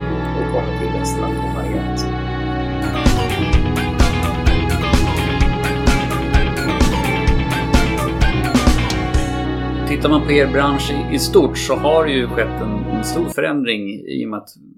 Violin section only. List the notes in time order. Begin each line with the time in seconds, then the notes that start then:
0.10 A4
1.75 F#4
3.40 G#4
6.67 A4
8.32 F#4
10.03 G#4
11.74 F#4
12.02 D#4
12.30 F#4
12.58 D#4
12.84 F#4
13.12 D#4